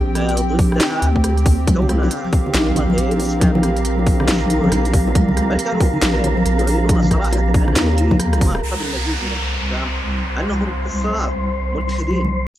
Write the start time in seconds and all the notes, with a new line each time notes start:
Already playing: A#1 C4 G4 G5
0.15 cross-stick, closed hi-hat
0.29 closed hi-hat
0.37 closed hi-hat
0.59 kick, open hi-hat
0.72 cross-stick
0.81 snare, clap, closed hi-hat
1.02 D2, closed hi-hat
1.16 kick
1.24 cross-stick, closed hi-hat
1.37 closed hi-hat
1.46 kick, open hi-hat
1.67 C2 A#4 F5, kick, closed hi-hat, high bongo, high conga
1.82 low conga
1.89 cross-stick, closed hi-hat
2.03 high bongo
2.11 closed hi-hat
2.25 high conga
2.33 kick, open hi-hat
2.46 high bongo, low conga
2.54 A#1, snare, clap, closed hi-hat
2.76 closed hi-hat, high bongo, low conga
2.90 high conga
2.98 A#1, closed hi-hat
3.11 closed hi-hat
3.20 open hi-hat, high bongo
3.41 kick, closed hi-hat, high conga
3.55 high bongo, low conga
3.63 cross-stick, closed hi-hat
3.77 closed hi-hat
3.85 closed hi-hat
3.98 high bongo, high conga
4.06 kick, open hi-hat
4.20 cross-stick, low conga
4.27 A#1, snare, clap, closed hi-hat, high bongo
4.50 closed hi-hat
4.64 high conga, low conga
4.72 A#1, cross-stick, closed hi-hat, high bongo
4.85 closed hi-hat
4.93 kick, open hi-hat
5.07 high bongo
5.15 C2, kick, closed hi-hat, high conga
5.29 low conga
5.37 cross-stick, closed hi-hat
5.51 high bongo
5.59 closed hi-hat
5.72 high conga
5.80 kick, open hi-hat, high bongo
5.94 low conga
6.02 A#1, snare, clap, closed hi-hat
6.24 closed hi-hat, high bongo, low conga
6.37 high conga
6.46 A#1, closed hi-hat
6.59 closed hi-hat, high bongo
6.67 open hi-hat
6.89 kick, closed hi-hat, high conga
7.02 high bongo, low conga
7.11 kick, cross-stick, closed hi-hat
7.24 closed hi-hat
7.33 closed hi-hat, high bongo
7.46 high conga
7.54 kick, open hi-hat
7.68 cross-stick, low conga
7.76 D#2, snare, clap, closed hi-hat, high bongo
7.98 closed hi-hat
8.11 kick, high bongo, high conga, low conga
8.20 cross-stick, closed hi-hat
8.33 cross-stick, closed hi-hat
8.41 kick, open hi-hat
8.54 cross-stick, high bongo
8.63 C2 G3 C4 C5, downlifter
9.28 open hi-hat
10.15 open hi-hat
11.02 open hi-hat
11.89 open hi-hat
12.11 A#3, high conga
12.24 low conga